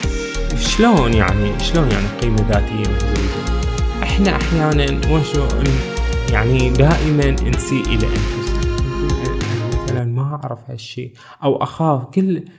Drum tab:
CC |x---------------|----------------|----------------|----------------|
HH |x-xxx-xxx-xxx-xx|x-xxx-xxx-xxx-xx|x-xxx-xxx-xxx-xx|x-xxx-xxx-xxx-xx|
SD |----o-------o---|----o-------o---|----o-------o---|----o-------o---|
BD |o------oo-------|o------oo-o---o-|o------oo-------|o------oo-o---o-|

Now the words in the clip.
شلون يعني شلون يعني قيمة ذاتية مهزوزة؟ إحنا أحيانا وشو يعني دائما نسيء إلى أنفسنا. نقول أنا مثلا ما أعرف هالشيء أو أخاف كل